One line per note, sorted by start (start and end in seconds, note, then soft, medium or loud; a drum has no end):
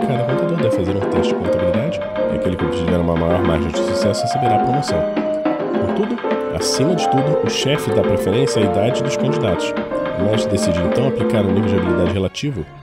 0.00 0.67 D2 medium
0.00 0.19 G#3 medium
0.00 0.19 A#3 medium
0.00 0.19 F#4 medium
0.00 0.13 F5 loud
0.00 high conga medium
0.00 low timbale medium
0.15 0.43 D5 medium
0.15 high conga soft
0.15 high timbale medium
0.29 0.70 G#3 medium
0.29 0.70 C4 medium
0.29 0.70 F4 medium
0.29 high conga soft
0.29 high timbale loud
0.45 high conga soft
0.58 0.65 C5 medium
0.58 high conga medium
0.58 high timbale medium
0.72 1.12 C#2 medium
0.72 1.27 B4 medium
0.72 high timbale medium
0.86 high conga soft
0.86 low conga medium
0.86 high timbale medium
1.01 1.07 B3 medium
1.01 1.07 D#4 medium
1.01 1.07 F4 medium
1.01 high conga soft
1.01 low conga medium
1.01 low timbale medium
1.09 1.34 B3 medium
1.09 1.34 D#4 medium
1.09 1.34 F4 medium
1.15 1.81 C2 medium
1.15 high conga medium
1.15 low timbale loud
1.30 high conga medium
1.30 low timbale medium
1.44 1.85 A#3 medium
1.44 1.85 D4 medium
1.44 1.85 D#4 medium
1.44 1.68 C5 loud
1.44 high conga soft
1.44 high timbale medium
1.59 high conga soft
1.59 high timbale medium
1.67 1.74 C#5 medium
1.74 high conga loud
1.74 high timbale medium
1.87 2.27 G2 medium
1.87 high conga soft
2.01 2.17 D#5 medium
2.01 high conga soft
2.01 high timbale medium
2.16 2.21 A#3 medium
2.16 2.21 D4 medium
2.16 2.22 D#4 medium
2.16 2.43 C5 medium
2.16 high conga soft
2.16 high timbale medium
2.23 2.48 A#3 medium
2.23 2.48 D4 medium
2.23 2.48 D#4 medium
2.30 2.96 G2 loud
2.30 high conga medium
2.45 3.27 B4 medium
2.45 high conga soft
2.45 high timbale medium
2.59 2.99 B3 medium
2.59 2.99 C#4 medium
2.59 2.99 F4 medium
2.59 high conga soft
2.59 high timbale loud
2.74 high conga soft
2.88 high conga loud
2.88 high timbale medium
3.01 3.41 D2 medium
3.16 high conga soft
3.16 low conga medium
3.16 high timbale medium
3.30 3.35 B3 medium
3.30 3.35 C#4 medium
3.30 3.35 G4 medium
3.30 high conga soft
3.30 high timbale medium
3.37 3.63 B3 medium
3.37 3.63 C#4 medium
3.37 3.63 F4 medium
3.44 4.10 F#2 medium
3.44 high conga medium
3.44 high timbale loud
3.58 high conga medium
3.73 4.14 G#3 medium
3.73 4.14 A#3 medium
3.73 4.14 C4 medium
3.73 4.14 F4 medium
3.73 4.03 C#5 loud
3.73 high conga soft
3.73 high timbale medium
3.87 high conga soft
3.87 high timbale medium
4.02 4.17 D#5 loud
4.02 high conga medium
4.02 high timbale medium
4.16 4.56 C#2 medium
4.16 4.31 F5 loud
4.16 high conga soft
4.31 4.72 F#5 loud
4.31 high conga soft
4.31 high timbale medium
4.45 4.50 G#3 medium
4.45 4.50 A#3 medium
4.45 4.51 C4 medium
4.45 4.50 F4 medium
4.45 high conga soft
4.45 high timbale medium
4.52 4.77 G#3 medium
4.52 4.77 A#3 medium
4.52 4.77 C4 medium
4.52 4.77 F4 medium
4.58 5.25 F2 loud
4.58 high conga medium
4.58 low timbale medium
4.74 high conga soft
4.74 high timbale medium
4.88 5.28 G#3 medium
4.88 5.28 D#4 medium
4.88 5.29 G4 medium
4.88 5.15 D#5 loud
4.88 high conga soft
4.88 high timbale loud
5.02 high conga soft
5.16 5.47 D#5 medium
5.16 high conga medium
5.16 high timbale medium
5.30 5.71 A#1 medium
5.45 5.86 D5 medium
5.45 high conga soft
5.45 low conga medium
5.45 high timbale loud
5.59 5.65 C4 medium
5.59 5.65 D4 medium
5.59 5.65 G#4 medium
5.59 high conga soft
5.59 low conga medium
5.59 low timbale medium
5.66 5.92 C4 medium
5.66 5.92 D4 medium
5.66 5.92 F4 medium
5.74 6.40 A#1 medium
5.74 high conga medium
5.74 low timbale loud
5.88 high conga medium
5.88 low timbale medium
6.02 high conga soft
6.02 high timbale medium
6.16 high conga soft
6.16 high timbale medium
6.24 6.49 C4 medium
6.24 6.49 D4 medium
6.24 6.49 A4 loud
6.31 high conga medium
6.31 high timbale medium
6.45 6.85 F2 medium
6.45 high conga soft
6.60 6.85 C4 medium
6.60 6.85 D4 medium
6.60 6.85 A4 medium
6.60 high conga soft
6.60 high timbale medium
6.74 6.89 D#5 medium
6.74 high conga soft
6.74 high timbale medium
6.88 7.55 D2 medium
6.88 6.99 F5 medium
6.88 high conga medium
6.96 7.16 C4 medium
6.96 7.16 D4 medium
6.96 7.16 A4 medium
6.96 7.08 G5 loud
7.03 high conga soft
7.03 high timbale medium
7.08 7.18 D5 medium
7.18 7.32 C5 medium
7.18 high conga soft
7.18 high timbale loud
7.24 7.50 C4 medium
7.24 7.50 F#4 medium
7.24 7.50 A4 medium
7.32 7.46 A#4 medium
7.32 high conga soft
7.46 7.60 A4 medium
7.46 high conga medium
7.46 high timbale medium
7.60 8.01 A1 medium
7.60 7.81 C4 medium
7.60 7.81 F#4 medium
7.60 7.75 G4 medium
7.60 7.81 A4 medium
7.75 7.89 F#4 medium
7.75 high conga soft
7.75 low conga medium
7.75 high timbale loud
7.89 8.15 C4 medium
7.89 8.15 F#4 medium
7.89 8.03 A4 medium
7.89 8.15 A4 medium
7.89 high conga soft
7.89 high timbale medium
8.04 8.70 G1 medium
8.04 8.18 C5 medium
8.04 high conga medium
8.04 high timbale medium
8.04 low timbale medium
8.19 8.33 A4 medium
8.19 high conga medium
8.26 8.33 C4 medium
8.26 8.33 F#4 medium
8.26 8.33 A4 medium
8.32 8.47 A#4 medium
8.32 high conga soft
8.32 high timbale medium
8.47 8.62 D5 medium
8.47 high conga soft
8.47 high timbale medium
8.55 8.80 A#3 medium
8.55 8.80 F4 medium
8.55 8.80 A4 medium
8.62 8.76 F5 loud
8.62 high conga medium
8.62 high timbale medium
8.76 9.16 G2 medium
8.76 8.90 D#5 medium
8.76 high conga soft
8.90 9.16 A#3 medium
8.90 9.16 F4 medium
8.90 9.16 A4 medium
8.90 9.32 D5 medium
8.90 high conga soft
8.90 high timbale medium
9.05 high conga soft
9.05 high timbale medium
9.19 9.85 C2 medium
9.19 high conga medium
9.19 low timbale medium
9.27 9.47 A#3 medium
9.27 9.47 F4 medium
9.27 9.47 A4 medium
9.33 high conga soft
9.33 high timbale medium
9.48 high conga soft
9.48 high timbale loud
9.55 9.80 D4 medium
9.55 9.80 D#4 medium
9.55 9.80 A#4 medium
9.63 high conga soft
9.76 high conga medium
9.76 high timbale medium
9.91 10.31 F2 medium
9.91 10.05 D4 medium
9.91 10.05 D#4 medium
9.91 10.05 C5 medium
10.05 10.20 D#5 medium
10.05 high conga soft
10.05 low conga medium
10.05 high timbale medium
10.19 10.45 A3 medium
10.19 10.45 D#4 medium
10.19 10.45 G4 medium
10.19 10.34 G4 medium
10.19 high conga soft
10.19 high timbale medium
10.33 11.00 A#1 medium
10.33 10.49 C5 medium
10.33 high conga medium
10.33 high timbale medium
10.33 low timbale medium
10.49 10.63 D#5 medium
10.49 high conga medium
10.56 10.63 A3 medium
10.56 10.63 D#4 medium
10.56 10.63 G4 medium
10.62 10.77 D5 medium
10.62 high conga soft
10.62 high timbale medium
10.77 10.91 C5 medium
10.77 high conga soft
10.77 high timbale medium
10.84 11.09 A3 medium
10.84 11.09 C4 medium
10.84 11.10 D4 medium
10.84 11.10 G4 medium
10.92 11.06 A#4 medium
10.92 high conga medium
10.92 high timbale medium
11.06 11.46 G1 loud
11.06 11.75 B4 loud
11.06 high conga soft
11.20 11.45 A3 medium
11.20 11.45 B3 medium
11.20 11.45 F4 medium
11.20 high conga soft
11.20 high timbale medium
11.34 high conga soft
11.34 high timbale medium
11.49 12.15 C2 loud
11.49 high conga medium
11.49 low timbale medium
11.56 11.76 A3 medium
11.56 11.76 B3 medium
11.56 11.76 G4 medium
11.63 high conga soft
11.63 high timbale medium
11.78 high conga soft
11.78 high timbale loud
11.85 12.10 A#3 medium
11.85 12.10 D4 medium
11.85 12.10 D#4 medium
11.85 12.10 F4 medium
11.93 high conga soft
12.06 high conga medium
12.06 high timbale medium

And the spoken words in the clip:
Cada contador deve fazer um teste de contabilidade e aquele que obtiver uma maior margem de sucesso receberá a promoção. Contudo, Acima de tudo, o chefe dá preferência à idade dos candidatos. O mestre decide então aplicar um nível de habilidade relativo,